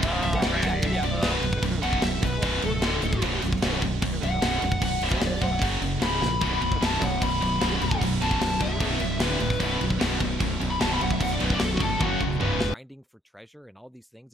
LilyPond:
<<
  \new Staff \with { instrumentName = "Lead electric guitar" } { \time 4/4 \key b \minor \tempo 4 = 150 r8 e''16 fis''16 d''16 e''16 fis''16 d''16 e''16 fis''16 d''8 b'4 | r8 fis''8 e''8 b'4 a'4. | r2 r8 fis''4. | fis''8 e''8 d''8 fis''8 r4 b''4~ |
b''8 b''8 a''8 fis''8 b''2 | r8 a''4 e''4. b'4 | b'8 r2 r16 b''16 a''16 b''16 fis''16 e''16 | fis''16 d''16 b'16 d''16 a'16 fis'16 a'8 fis'8 r8 b'4 | }
  \new Staff \with { instrumentName = "Distorted electric guitar" } { \clef bass \time 4/4 \key b \minor <b,, fis, b,>8 <b,, fis,>8 <b,, fis, b,>8 <b,, fis,>8 <b,, fis,>8 <b,, fis,>8 <b,, fis, b,>8 <b,, fis,>8 | <b,, fis,>8 <b,, fis, b,>8 <b,, fis,>8 <b,, fis,>8 <b,, fis, b,>8 <b,, fis,>8 <d, a, d>8 <d, a,>8 | <b,, fis, b,>8 <b,, fis,>8 <b,, fis, b,>8 <b,, fis,>8 <b,, fis,>8 <b,, fis,>8 <b,, fis, b,>8 <b,, fis,>8 | <b,, fis,>8 <b,, fis, b,>8 <b,, fis,>8 <b,, fis,>8 <fis, cis fis>8 <fis, cis>8 <cis, gis, cis>8 <cis, gis,>8 |
<b,, fis, b,>8 <b,, fis,>8 <b,, fis, b,>8 <b,, fis,>8 <b,, fis,>8 <b,, fis,>8 <b,, fis, b,>8 <b,, fis,>8 | <b,, fis,>8 <b,, fis, b,>8 <b,, fis,>8 <b,, fis,>8 <b,, fis, b,>8 <b,, fis,>8 <d, a, d>8 <d, a,>8 | <b,, fis, b,>8 <b,, fis,>8 <b,, fis, b,>8 <b,, fis,>8 <b,, fis,>8 <b,, fis,>8 <b,, fis, b,>8 <b,, fis,>8 | <b,, fis,>8 <b,, fis, b,>8 <b,, fis,>8 <b,, fis,>8 <fis, cis fis>8 <fis, cis>8 <cis, gis, cis>8 <cis, gis,>8 | }
  \new Staff \with { instrumentName = "Distorted electric guitar" } { \clef bass \time 4/4 \key b \minor <b,, fis, b,>8 <b,, fis,>8 <b,, fis, b,>8 <b,, fis,>8 <b,, fis,>8 <b,, fis,>8 <b,, fis, b,>8 <b,, fis,>8 | <b,, fis,>8 <b,, fis, b,>8 <b,, fis,>8 <b,, fis,>8 <b,, fis, b,>8 <b,, fis,>8 <d, a, d>8 <d, a,>8 | <b,, fis, b,>8 <b,, fis,>8 <b,, fis, b,>8 <b,, fis,>8 <b,, fis,>8 <b,, fis,>8 <b,, fis, b,>8 <b,, fis,>8 | <b,, fis,>8 <b,, fis, b,>8 <b,, fis,>8 <b,, fis,>8 <fis, cis fis>8 <fis, cis>8 <cis, gis, cis>8 <cis, gis,>8 |
<b,, fis, b,>8 <b,, fis,>8 <b,, fis, b,>8 <b,, fis,>8 <b,, fis,>8 <b,, fis,>8 <b,, fis, b,>8 <b,, fis,>8 | <b,, fis,>8 <b,, fis, b,>8 <b,, fis,>8 <b,, fis,>8 <b,, fis, b,>8 <b,, fis,>8 <d, a, d>8 <d, a,>8 | <b,, fis, b,>8 <b,, fis,>8 <b,, fis, b,>8 <b,, fis,>8 <b,, fis,>8 <b,, fis,>8 <b,, fis, b,>8 <b,, fis,>8 | <b,, fis,>8 <b,, fis, b,>8 <b,, fis,>8 <b,, fis,>8 <fis, cis fis>8 <fis, cis>8 <cis, gis, cis>8 <cis, gis,>8 | }
  \new Staff \with { instrumentName = "Distorted electric guitar" } { \clef bass \time 4/4 \key b \minor r1 | r1 | r1 | r1 |
<b,, fis, b,>4 <b,, fis, b,>8 <b,, fis, b,>8 <b,, fis, b,>4 <b,, fis, b,>8 <b,, fis, b,>8 | <b,, fis, b,>4 <b,, fis, b,>8 <b,, fis, b,>8 <b,, fis, b,>4 <d, a, d>8 <d, a, d>8 | <b,, fis, b,>4 <b,, fis, b,>8 <b,, fis, b,>8 <b,, fis, b,>4 <b,, fis, b,>8 <b,, fis, b,>8 | <b,, fis, b,>4 <b,, fis, b,>8 <b,, fis, b,>8 <fis, cis fis>4 <cis, gis, cis>8 <cis, gis, cis>8 | }
  \new Staff \with { instrumentName = "Fingered electric bass" } { \clef bass \time 4/4 \key b \minor b,,,8 b,,,8 b,,,8 b,,,8 b,,,8 b,,,8 b,,,8 b,,,8 | b,,,8 b,,,8 b,,,8 b,,,8 b,,,8 cis,,8 d,,8 d,,8 | b,,,8 b,,,8 b,,,8 b,,,8 b,,,8 b,,,8 b,,,8 b,,,8 | b,,,8 b,,,8 b,,,8 b,,,8 fis,,8 fis,,8 cis,,8 ais,,8 |
b,,,8 b,,,8 b,,,8 b,,,8 b,,,8 b,,,8 b,,,8 b,,,8 | b,,,8 b,,,8 b,,,8 b,,,8 b,,,8 cis,,8 d,,8 d,,8 | b,,,8 b,,,8 b,,,8 b,,,8 b,,,8 b,,,8 b,,,8 b,,,8 | b,,,8 b,,,8 b,,,8 g,,8 fis,,8 b,,,8 cis,,8 e,,8 | }
  \new DrumStaff \with { instrumentName = "Drums" } \drummode { \time 4/4 <cymc bd>8 cymc16 bd16 <cymc sn>8 <cymc bd>8 <cymc bd>8 cymc8 <cymc sn>8 cymc16 bd16 | <cymc bd>8 cymc16 bd16 <cymc sn>8 <cymc bd>8 <cymc bd>8 cymc8 <cymc sn>8 cymc16 bd16 | <cymc bd>8 cymc16 bd16 <cymc sn>8 <cymc bd>8 <cymc bd>8 cymc8 <cymc sn>8 cymc16 bd16 | <cymc bd>8 cymc16 bd16 <cymc sn>8 <cymc bd>8 <cymc bd>8 cymc8 <cymc sn>8 sn8 |
<cymc bd>8 cymc16 bd16 <cymc sn>8 <cymc bd>8 <cymc bd>8 cymc8 <cymc sn>8 cymc16 bd16 | <cymc bd>8 cymc16 bd16 <cymc sn>8 <cymc bd>8 <cymc bd>8 cymc8 <cymc sn>8 cymc16 bd16 | <cymc bd>8 cymc16 bd16 <cymc sn>8 <cymc bd>8 <cymc bd>8 cymc8 <cymc sn>8 cymc16 bd16 | <cymc bd>8 cymc16 bd16 <cymc sn>8 <cymc bd>8 <bd tommh>8 bd8 toml8 sn8 | }
>>